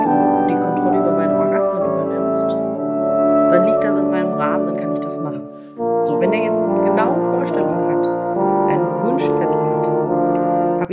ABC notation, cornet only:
X:1
M:3/4
L:1/16
Q:1/4=69
K:D
V:1 name="Cornet"
g2 f2 e3 d c e2 z | e4 d6 z2 | [K:Bb] B12 | B4 B4 B4 |]